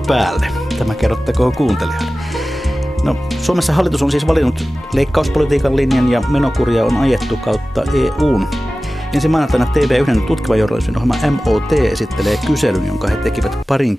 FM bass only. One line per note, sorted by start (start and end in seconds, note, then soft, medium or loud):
0.00 0.24 C#2 medium
0.37 0.89 C#2 loud
1.02 1.54 C#2 medium
1.68 2.34 D#2 medium
2.33 2.59 C2 medium
2.65 2.91 C#2 loud
2.97 3.49 C#2 loud
3.63 4.15 C#2 medium
4.28 4.80 D#2 loud
4.93 5.19 F1 medium
5.25 5.51 F#1 loud
5.57 6.10 F#1 loud
6.22 6.75 G#1 medium
6.87 7.40 F#1 medium
7.52 7.79 F1 medium
7.86 8.12 F#1 loud
8.18 8.70 F#1 loud
8.83 9.36 G#1 medium
9.49 10.01 A#1 loud
10.14 10.66 G#1 medium
10.79 11.32 G#1 loud
11.44 11.97 G#1 medium
12.10 12.62 C2 medium
12.75 13.01 G#1 medium
13.08 13.34 A#1 loud
13.40 13.63 A#1 loud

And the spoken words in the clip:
päälle. Tämä kerrottakoon kuuntelijoille. No, Suomessa hallitus on siis valinnut leikkauspolitiikan linjan ja menokuria on ajettu kautta EUn. Ensi maanantaina TV1 tutkivan journalismin ohjelma MOT esittelee kyselyn, jonka he tekivät parin